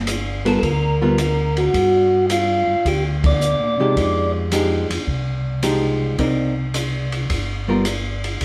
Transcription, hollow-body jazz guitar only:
0.45 G3 B3 F4 A#4
1.02 G3 B3 F4 A#4
3.80 F3 G#3 D#4 G4
4.52 F3 G#3 D#4 G4
5.63 F3 G#3 D#4 G4
6.19 C4 D#4 A#4 D5
7.68 G3 B3 F4 A#4

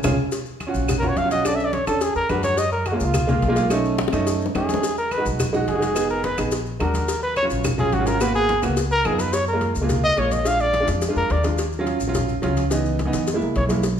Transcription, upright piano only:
0.04 C#4 F4 G#4
0.67 C#4 F4 F#4
1.02 C#4 F4 F#4
1.24 C#4 F4 F#4
1.31 C#4 F4 F#4
1.45 C#4 D4 A4
1.87 C#4 D4 A4
2.29 G#3 D4 F#4
2.92 G#3 A#3 F4
3.27 G#3 A#3 F4
3.48 G#3 A#3 F4
3.56 G#3 A#3 F4
3.70 A3 C#4 D#4
4.12 A3 C#4 D#4
4.55 A3 C#4 D#4
5.17 G#3 D#4 F#4
5.53 G#3 D#4 F#4
5.74 G#3 D#4 F#4
5.80 G#3 D#4 F#4
5.94 B3 D#4 G#4
6.37 B3 D#4 G#4
6.80 G#3 D4 F#4
7.43 F#3 C#4 F4
7.78 F#3 C#4 F4
7.99 F#3 C#4 F4
8.06 F#3 C#4 F4
8.20 A#3 B3 F#4
8.62 A#3 B3 F#4
9.04 B3 D#4 F4
9.53 G#3 A#3 F4
9.81 G#3 A#3 F4
10.16 G#3 A#3 F4
10.45 G#3 D4 F4
10.80 G#3 D4 F4
11.09 G#3 D4 F4
11.44 G#3 D4 F4
11.79 F#3 C#4 F4
12.07 F#3 C#4 F4
12.42 F#3 C#4 F4
12.70 E3 B3 D#4
13.05 E3 B3 D#4
13.34 G#3 A#3 E4
13.69 G#3 A#3 E4

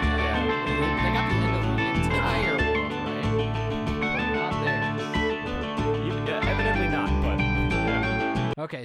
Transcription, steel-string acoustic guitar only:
0.03 D3 A3 D4 F#4 A4
0.17 D4 F#4 A4
0.34 A3 D4 F#4 A4
0.51 A4
0.67 D3 A3 D4 F#4 A4
0.82 D4 F#4 A4
0.97 A3 D4 F#4 A4
1.13 D4 F#4 A4
1.29 A2 E3 G3 C#4 G4 A4
1.44 G3 C#4 G4 A4
1.61 G3 C#4 G4 A4
1.77 G3 C#4 G4 A4
1.94 A2 E3 G3 C#4 G4 A4
2.10 G3 C#4 G4 A4
2.26 G3 C#4 G4 A4
2.42 G3 C#4 G4 A4
2.58 D3 A3 D4 F#4 A4
2.75 D4 A4
2.91 A3 D4 F#4 A4
3.06 D4 F#4 A4
3.23 D3 A3 D4 F#4 A4
3.39 D4 F#4 A4
3.54 A3 D4 F#4 A4
3.70 D4 F#4 A4
3.87 D3 A3 D4 F#4 A4
4.02 D4 F#4 A4
4.19 A3 D4 F#4 A4
4.35 D4 F#4 A4
4.51 D3 A3 D4 F#4 A4
4.67 D4 F#4 A4
4.83 A3 D4 F#4 A4
4.98 D4 F#4 A4
5.14 D3 A3 D4 F#4 A4
5.30 D4 F#4 A4
5.46 A3 D4 F#4 A4
5.61 D4 F#4 A4
5.77 D3 A3 D4 F#4 A4
5.94 D4 F#4 A4
6.10 A3 D4 F#4 A4
6.26 D4 F#4 A4
6.42 G3 D4 G4 B4
6.58 D4 G4 B4
6.74 G3 D4 G4 B4
6.90 D4 G4 B4
7.06 G3 D4 G4 B4
7.22 D4 G4 B4
7.38 G3 D4 G4 B4
7.55 D4 G4 B4
7.70 A2 E3 G3 C#4 G4 A4
7.87 C#4 G4 A4
8.03 G3 C#4 G4 A4
8.19 G3 C#4 G4 A4
8.35 A2 E3 G3 C#4 G4 A4

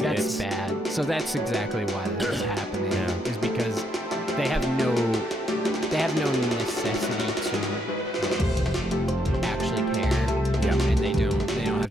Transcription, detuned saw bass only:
0.17 G1
1.11 G1
1.80 E1
2.57 B1
2.91 F1
3.85 F1
4.54 C2
5.65 G1
6.59 G1
7.28 E1
8.40 F1
9.34 F1
10.03 C2
11.14 G1

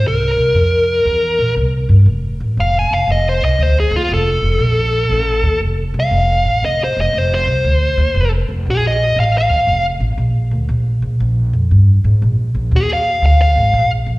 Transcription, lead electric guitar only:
0.08 A#4
2.60 F5
2.79 G#5
2.94 F5
3.12 D#5
3.29 C5
3.45 D#5
3.63 C5
3.80 G#4
3.96 F4
4.14 A4
6.00 F5
6.65 D#5
6.84 C5
7.01 D#5
7.18 C5
7.34 C5
8.70 G#4
8.87 D#5
9.20 F5
9.38 F5
12.76 G#4
12.93 F5
13.26 F5
13.42 F5

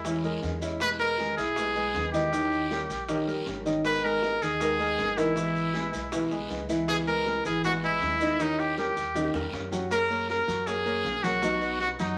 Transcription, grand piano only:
0.05 E3 E4 E5
0.24 G#3 G#4 A#4
0.62 E4 E5
1.00 G#3 G#4 B4
1.19 G#3 G#4 B4
1.38 E4 E5
1.76 G#3 G#4 B4
2.14 D#3 D#4 D#5
2.33 D#3 D#4 D#5
2.71 G3 G4 A#4
3.08 D#3 D#4 D#5
3.27 G3 G4 A#4
3.66 D#3 D#4 D#5
4.04 G#3 G#4 A#4
4.23 G#3 G#4 A#4
4.42 D#3 D#4 D#5
4.80 G#3 G#4 A#4
5.18 E3 E4 E5
5.36 E3 E4 E5
5.75 G#3 G#4 B4
6.13 E3 E4 E5
6.31 G#3 G#4 B4
6.69 E3 E4 E5
7.07 G#3 G#4 B4
7.26 G#3 G#4 B4
7.45 E3 E4 E5
7.83 G#3 G#4 B4
8.22 D#3 D#4 D#5
8.40 D#3 D#4 D#5
8.78 G3 G4 A#4
9.16 D#3 D#4 D#5
9.35 G3 G4 A#4
9.72 F#3 F#4 F#5
10.10 A#3 A#4 C#5
10.48 F#3 F#4 F#5
10.85 A#3 A#4 C#5
11.24 F#3 F#4 F#5
11.42 F#3 F#4
11.62 B3 B4 D#5
12.00 F#3 F#4 F#5

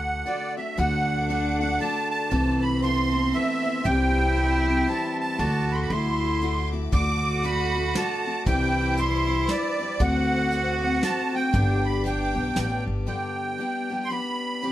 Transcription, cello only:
0.78 D4
2.32 C4
3.85 E4
5.39 F#4
5.91 E4
6.93 F#4
8.46 E4
10.00 F#4
11.53 D4

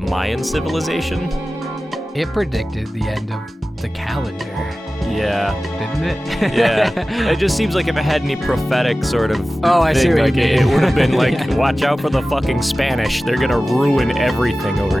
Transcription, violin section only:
0.07 C#4 C5 G5
3.78 C#4 A4 E5
7.49 F#4 F#5
9.96 G4 G5
12.44 A4 A5

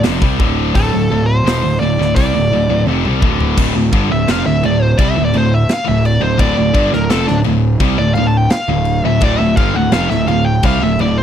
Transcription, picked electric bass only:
0.06 F1
0.22 C2
0.39 D1
0.76 D1
0.94 D1
1.11 D1
1.46 E1
1.64 D1
1.81 D1
1.99 D1
2.17 C2
2.35 D1
2.51 D1
2.69 D1
2.87 F1
3.05 C2
3.22 D1
3.58 D1
3.76 D1
3.93 G1
4.12 D1
4.29 F1
4.46 D1
4.64 D1
4.99 C2
5.17 D1
5.34 D1
5.89 D1
6.22 D1
6.40 D1
6.58 D1
6.75 G1
6.94 D1
7.13 F1
7.30 D1
7.47 D1
7.81 C2
7.99 D1
8.16 D1
8.69 D1
9.05 D1
9.22 D1
9.40 D1
9.57 G1
9.75 D1
9.92 F1
10.10 D1
10.27 D1
10.64 C2
10.81 D1
10.99 D1

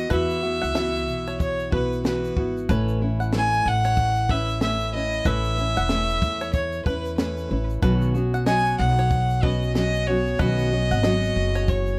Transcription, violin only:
Already playing: D#5
0.13 E5
1.42 C#5
1.74 B4
2.07 B4
3.37 G#5
3.68 F#5
4.31 E5
4.62 E5
4.95 D#5
5.27 E5
6.54 C#5
6.86 B4
7.18 B4
8.47 G#5
8.78 F#5
9.43 D#5
9.76 D#5
10.07 C#5
10.40 D#5
11.69 C#5

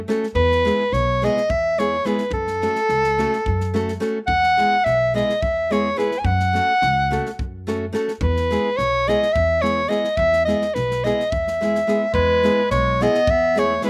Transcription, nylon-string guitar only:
0.08 A3 C#4 F#4 A4
0.65 G#3 B3 E4 G#4
1.22 G#3 B3 E4 G#4
1.78 G#3 B3 E4 G#4
2.05 G#3 B3 E4 G#4
2.62 A3 C#4 F#4 A4
3.18 A3 C#4 F#4 A4
3.74 A3 C#4 F#4 A4
4.00 A3 C#4 F#4 A4
4.57 G#3 B3 E4 G#4
5.14 G#3 B3 E4 G#4
5.70 G#3 B3 E4 G#4
5.96 G#3 B3 E4 G#4
6.53 A3 C#4 F#4 A4
7.11 A3 C#4 F#4 A4
7.67 A3 C#4 F#4 A4
7.93 A3 C#4 F#4 A4
8.50 G#3 B3 E4 G#4
9.08 G#3 B3 E4 G#4
9.62 G#3 B3 E4 G#4
9.88 G#3 B3 E4 G#4
10.47 G#3 B3 E4 G#4
11.04 G#3 B3 E4 G#4
11.61 G#3 B3 E4 G#4
11.87 G#3 B3 E4 G#4
12.43 G#3 B3 E4 G#4
13.01 G#3 B3 E4 G#4
13.55 G#3 B3 E4 G#4
13.82 G#3 B3 E4 G#4

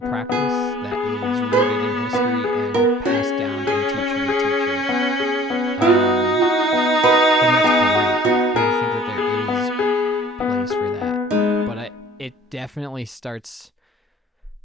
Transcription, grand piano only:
0.00 B3
0.29 B3
0.91 G#4
1.22 B3
1.52 G#4
2.13 B3
2.44 G#4
2.76 B3
3.06 C#4
3.67 G#4
3.98 C#4
4.28 G#4
4.89 B3
5.20 G#4
5.50 B3
5.81 B3
6.42 F#4
6.73 B3
7.03 F#4
7.65 B3
7.95 F#4
8.26 B3
8.56 A#4
9.18 G#4
9.48 B3
9.79 G#4
10.40 B3
10.70 G#4
11.02 B3
11.32 G#3

